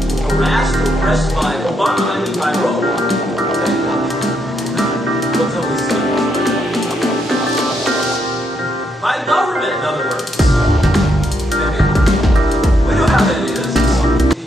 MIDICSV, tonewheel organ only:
0, 0, Header, 1, 2, 480
1, 0, Start_track
1, 0, Tempo, 560748
1, 1217, Time_signature, 4, 2, 24, 8
1, 12266, End_track
2, 0, Start_track
2, 0, Title_t, "Tonewheel organ"
2, 0, Program_c, 0, 16
2, 254, Note_on_c, 0, 70, 97
2, 255, Note_on_c, 0, 60, 84
2, 255, Note_on_c, 0, 67, 74
2, 256, Note_on_c, 0, 65, 74
2, 405, Note_off_c, 0, 60, 0
2, 405, Note_off_c, 0, 65, 0
2, 405, Note_off_c, 0, 67, 0
2, 405, Note_off_c, 0, 70, 0
2, 496, Note_on_c, 0, 60, 86
2, 496, Note_on_c, 0, 65, 80
2, 496, Note_on_c, 0, 67, 81
2, 496, Note_on_c, 0, 72, 93
2, 612, Note_off_c, 0, 60, 0
2, 612, Note_off_c, 0, 65, 0
2, 612, Note_off_c, 0, 67, 0
2, 612, Note_off_c, 0, 72, 0
2, 632, Note_on_c, 0, 60, 93
2, 632, Note_on_c, 0, 65, 87
2, 632, Note_on_c, 0, 67, 88
2, 632, Note_on_c, 0, 70, 101
2, 832, Note_off_c, 0, 60, 0
2, 832, Note_off_c, 0, 65, 0
2, 832, Note_off_c, 0, 67, 0
2, 832, Note_off_c, 0, 70, 0
2, 872, Note_on_c, 0, 60, 83
2, 872, Note_on_c, 0, 67, 78
2, 872, Note_on_c, 0, 70, 96
2, 873, Note_on_c, 0, 65, 77
2, 994, Note_off_c, 0, 60, 0
2, 994, Note_off_c, 0, 65, 0
2, 994, Note_off_c, 0, 67, 0
2, 994, Note_off_c, 0, 70, 0
2, 1592, Note_on_c, 0, 62, 74
2, 1592, Note_on_c, 0, 65, 67
2, 1592, Note_on_c, 0, 67, 66
2, 1592, Note_on_c, 0, 70, 77
2, 1805, Note_off_c, 0, 62, 0
2, 1805, Note_off_c, 0, 65, 0
2, 1805, Note_off_c, 0, 67, 0
2, 1805, Note_off_c, 0, 70, 0
2, 2176, Note_on_c, 0, 65, 77
2, 2177, Note_on_c, 0, 62, 86
2, 2177, Note_on_c, 0, 67, 81
2, 2177, Note_on_c, 0, 70, 94
2, 2326, Note_off_c, 0, 62, 0
2, 2326, Note_off_c, 0, 65, 0
2, 2326, Note_off_c, 0, 67, 0
2, 2326, Note_off_c, 0, 70, 0
2, 2416, Note_on_c, 0, 62, 88
2, 2416, Note_on_c, 0, 70, 93
2, 2417, Note_on_c, 0, 65, 83
2, 2417, Note_on_c, 0, 67, 84
2, 2532, Note_off_c, 0, 62, 0
2, 2532, Note_off_c, 0, 65, 0
2, 2532, Note_off_c, 0, 67, 0
2, 2532, Note_off_c, 0, 70, 0
2, 2551, Note_on_c, 0, 62, 93
2, 2551, Note_on_c, 0, 67, 86
2, 2551, Note_on_c, 0, 70, 98
2, 2552, Note_on_c, 0, 65, 89
2, 2765, Note_off_c, 0, 62, 0
2, 2765, Note_off_c, 0, 65, 0
2, 2765, Note_off_c, 0, 67, 0
2, 2765, Note_off_c, 0, 70, 0
2, 2895, Note_on_c, 0, 62, 99
2, 2895, Note_on_c, 0, 67, 86
2, 2896, Note_on_c, 0, 64, 88
2, 2896, Note_on_c, 0, 70, 106
2, 3479, Note_off_c, 0, 62, 0
2, 3480, Note_off_c, 0, 64, 0
2, 3480, Note_off_c, 0, 67, 0
2, 3480, Note_off_c, 0, 70, 0
2, 3511, Note_on_c, 0, 64, 69
2, 3512, Note_on_c, 0, 62, 74
2, 3512, Note_on_c, 0, 67, 70
2, 3512, Note_on_c, 0, 70, 87
2, 3725, Note_off_c, 0, 62, 0
2, 3725, Note_off_c, 0, 64, 0
2, 3725, Note_off_c, 0, 67, 0
2, 3725, Note_off_c, 0, 70, 0
2, 4096, Note_on_c, 0, 70, 92
2, 4097, Note_on_c, 0, 62, 88
2, 4097, Note_on_c, 0, 64, 80
2, 4097, Note_on_c, 0, 67, 82
2, 4246, Note_off_c, 0, 62, 0
2, 4246, Note_off_c, 0, 64, 0
2, 4246, Note_off_c, 0, 67, 0
2, 4246, Note_off_c, 0, 70, 0
2, 4336, Note_on_c, 0, 67, 83
2, 4337, Note_on_c, 0, 62, 86
2, 4337, Note_on_c, 0, 64, 78
2, 4337, Note_on_c, 0, 70, 102
2, 4452, Note_off_c, 0, 62, 0
2, 4452, Note_off_c, 0, 64, 0
2, 4452, Note_off_c, 0, 67, 0
2, 4453, Note_off_c, 0, 70, 0
2, 4473, Note_on_c, 0, 62, 96
2, 4473, Note_on_c, 0, 64, 90
2, 4473, Note_on_c, 0, 67, 89
2, 4473, Note_on_c, 0, 70, 109
2, 4686, Note_off_c, 0, 62, 0
2, 4686, Note_off_c, 0, 64, 0
2, 4686, Note_off_c, 0, 67, 0
2, 4686, Note_off_c, 0, 70, 0
2, 4816, Note_on_c, 0, 60, 97
2, 4816, Note_on_c, 0, 62, 85
2, 4816, Note_on_c, 0, 67, 90
2, 4816, Note_on_c, 0, 69, 104
2, 5400, Note_off_c, 0, 60, 0
2, 5400, Note_off_c, 0, 62, 0
2, 5400, Note_off_c, 0, 67, 0
2, 5400, Note_off_c, 0, 69, 0
2, 5432, Note_on_c, 0, 60, 77
2, 5432, Note_on_c, 0, 62, 69
2, 5432, Note_on_c, 0, 67, 73
2, 5432, Note_on_c, 0, 69, 86
2, 5645, Note_off_c, 0, 60, 0
2, 5645, Note_off_c, 0, 62, 0
2, 5645, Note_off_c, 0, 67, 0
2, 5645, Note_off_c, 0, 69, 0
2, 6015, Note_on_c, 0, 60, 90
2, 6015, Note_on_c, 0, 62, 84
2, 6015, Note_on_c, 0, 67, 82
2, 6016, Note_on_c, 0, 69, 97
2, 6165, Note_off_c, 0, 60, 0
2, 6165, Note_off_c, 0, 62, 0
2, 6165, Note_off_c, 0, 67, 0
2, 6165, Note_off_c, 0, 69, 0
2, 6255, Note_on_c, 0, 60, 94
2, 6255, Note_on_c, 0, 62, 84
2, 6255, Note_on_c, 0, 67, 85
2, 6256, Note_on_c, 0, 69, 99
2, 6371, Note_off_c, 0, 60, 0
2, 6371, Note_off_c, 0, 67, 0
2, 6372, Note_off_c, 0, 62, 0
2, 6372, Note_off_c, 0, 69, 0
2, 6390, Note_on_c, 0, 60, 97
2, 6390, Note_on_c, 0, 67, 93
2, 6390, Note_on_c, 0, 69, 112
2, 6391, Note_on_c, 0, 62, 91
2, 6604, Note_off_c, 0, 60, 0
2, 6604, Note_off_c, 0, 67, 0
2, 6604, Note_off_c, 0, 69, 0
2, 6605, Note_off_c, 0, 62, 0
2, 6736, Note_on_c, 0, 60, 100
2, 6736, Note_on_c, 0, 65, 90
2, 6736, Note_on_c, 0, 67, 91
2, 6736, Note_on_c, 0, 70, 109
2, 7320, Note_off_c, 0, 60, 0
2, 7320, Note_off_c, 0, 65, 0
2, 7320, Note_off_c, 0, 67, 0
2, 7320, Note_off_c, 0, 70, 0
2, 7352, Note_on_c, 0, 67, 73
2, 7353, Note_on_c, 0, 60, 79
2, 7353, Note_on_c, 0, 65, 73
2, 7353, Note_on_c, 0, 70, 88
2, 7565, Note_off_c, 0, 65, 0
2, 7565, Note_off_c, 0, 67, 0
2, 7566, Note_off_c, 0, 60, 0
2, 7566, Note_off_c, 0, 70, 0
2, 7938, Note_on_c, 0, 65, 82
2, 7938, Note_on_c, 0, 70, 100
2, 7939, Note_on_c, 0, 60, 93
2, 7939, Note_on_c, 0, 67, 85
2, 8086, Note_off_c, 0, 65, 0
2, 8087, Note_off_c, 0, 60, 0
2, 8087, Note_off_c, 0, 67, 0
2, 8087, Note_off_c, 0, 70, 0
2, 8177, Note_on_c, 0, 60, 92
2, 8177, Note_on_c, 0, 65, 85
2, 8177, Note_on_c, 0, 67, 86
2, 8178, Note_on_c, 0, 72, 103
2, 8292, Note_off_c, 0, 60, 0
2, 8292, Note_off_c, 0, 65, 0
2, 8293, Note_off_c, 0, 67, 0
2, 8293, Note_off_c, 0, 72, 0
2, 8313, Note_on_c, 0, 60, 102
2, 8314, Note_on_c, 0, 65, 93
2, 8314, Note_on_c, 0, 67, 93
2, 8314, Note_on_c, 0, 70, 113
2, 8512, Note_off_c, 0, 60, 0
2, 8513, Note_off_c, 0, 65, 0
2, 8513, Note_off_c, 0, 67, 0
2, 8513, Note_off_c, 0, 70, 0
2, 8553, Note_on_c, 0, 60, 94
2, 8553, Note_on_c, 0, 67, 83
2, 8554, Note_on_c, 0, 65, 86
2, 8554, Note_on_c, 0, 70, 99
2, 8674, Note_off_c, 0, 60, 0
2, 8674, Note_off_c, 0, 67, 0
2, 8674, Note_off_c, 0, 70, 0
2, 8675, Note_off_c, 0, 65, 0
2, 8898, Note_on_c, 0, 62, 97
2, 8898, Note_on_c, 0, 67, 89
2, 8898, Note_on_c, 0, 70, 109
2, 8899, Note_on_c, 0, 65, 89
2, 9219, Note_off_c, 0, 62, 0
2, 9219, Note_off_c, 0, 65, 0
2, 9219, Note_off_c, 0, 67, 0
2, 9219, Note_off_c, 0, 70, 0
2, 9275, Note_on_c, 0, 62, 81
2, 9275, Note_on_c, 0, 65, 70
2, 9275, Note_on_c, 0, 67, 74
2, 9275, Note_on_c, 0, 70, 88
2, 9487, Note_off_c, 0, 62, 0
2, 9487, Note_off_c, 0, 65, 0
2, 9487, Note_off_c, 0, 67, 0
2, 9487, Note_off_c, 0, 70, 0
2, 9857, Note_on_c, 0, 62, 90
2, 9857, Note_on_c, 0, 65, 84
2, 9858, Note_on_c, 0, 67, 81
2, 9858, Note_on_c, 0, 70, 101
2, 10006, Note_off_c, 0, 62, 0
2, 10006, Note_off_c, 0, 65, 0
2, 10006, Note_off_c, 0, 67, 0
2, 10006, Note_off_c, 0, 70, 0
2, 10095, Note_on_c, 0, 62, 95
2, 10096, Note_on_c, 0, 65, 88
2, 10096, Note_on_c, 0, 67, 86
2, 10096, Note_on_c, 0, 70, 106
2, 10212, Note_off_c, 0, 62, 0
2, 10212, Note_off_c, 0, 65, 0
2, 10212, Note_off_c, 0, 67, 0
2, 10212, Note_off_c, 0, 70, 0
2, 10232, Note_on_c, 0, 62, 100
2, 10232, Note_on_c, 0, 65, 90
2, 10233, Note_on_c, 0, 67, 94
2, 10233, Note_on_c, 0, 70, 111
2, 10445, Note_off_c, 0, 62, 0
2, 10445, Note_off_c, 0, 65, 0
2, 10446, Note_off_c, 0, 67, 0
2, 10446, Note_off_c, 0, 70, 0
2, 10577, Note_on_c, 0, 62, 102
2, 10577, Note_on_c, 0, 64, 91
2, 10577, Note_on_c, 0, 67, 91
2, 10577, Note_on_c, 0, 70, 108
2, 11160, Note_off_c, 0, 62, 0
2, 11160, Note_off_c, 0, 64, 0
2, 11160, Note_off_c, 0, 67, 0
2, 11160, Note_off_c, 0, 70, 0
2, 11193, Note_on_c, 0, 62, 78
2, 11193, Note_on_c, 0, 64, 69
2, 11193, Note_on_c, 0, 67, 71
2, 11193, Note_on_c, 0, 70, 88
2, 11406, Note_off_c, 0, 62, 0
2, 11406, Note_off_c, 0, 64, 0
2, 11406, Note_off_c, 0, 67, 0
2, 11406, Note_off_c, 0, 70, 0
2, 11776, Note_on_c, 0, 64, 85
2, 11776, Note_on_c, 0, 67, 85
2, 11776, Note_on_c, 0, 70, 102
2, 11777, Note_on_c, 0, 62, 88
2, 11925, Note_off_c, 0, 67, 0
2, 11926, Note_off_c, 0, 62, 0
2, 11926, Note_off_c, 0, 64, 0
2, 11926, Note_off_c, 0, 70, 0
2, 12016, Note_on_c, 0, 70, 102
2, 12017, Note_on_c, 0, 62, 93
2, 12017, Note_on_c, 0, 64, 85
2, 12017, Note_on_c, 0, 67, 88
2, 12132, Note_off_c, 0, 62, 0
2, 12132, Note_off_c, 0, 64, 0
2, 12132, Note_off_c, 0, 67, 0
2, 12132, Note_off_c, 0, 70, 0
2, 12152, Note_on_c, 0, 62, 97
2, 12152, Note_on_c, 0, 64, 91
2, 12152, Note_on_c, 0, 67, 93
2, 12152, Note_on_c, 0, 70, 115
2, 12266, Note_off_c, 0, 62, 0
2, 12266, Note_off_c, 0, 64, 0
2, 12266, Note_off_c, 0, 67, 0
2, 12266, Note_off_c, 0, 70, 0
2, 12266, End_track
0, 0, End_of_file